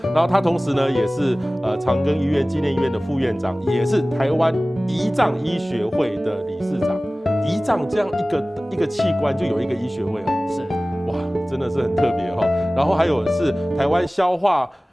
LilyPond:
<<
  \new Staff \with { instrumentName = "Nylon-string guitar" } { \time 4/4 \key b \dorian \tempo 4 = 69 d''4 b'4 cis''4 ais'4 | gis'4 fis'4. d''4 d''8 | \key d \dorian e''4 f''4 e''4. a''8 | g''4. f''8 e''4 d''8 r8 | }
  \new Staff \with { instrumentName = "Nylon-string guitar" } { \time 4/4 \key b \dorian b,16 fis16 d'16 fis'8 fis16 d'16 fis'16 fis,16 ais16 e'16 ais'8 ais16 e'16 ais'16 | b,16 a16 d'16 a8 fis16 d'16 a16 fis16 a16 d'16 a8 fis16 d'16 a16 | \key d \dorian gis,16 gis16 b16 gis'8 gis16 b16 gis'16 g,16 a16 cis'16 a'8 a16 cis'16 a'16 | f,16 a16 d'16 a'8 a16 d'16 a'16 f,16 a16 d'16 a'8 a16 d'16 a'16 | }
>>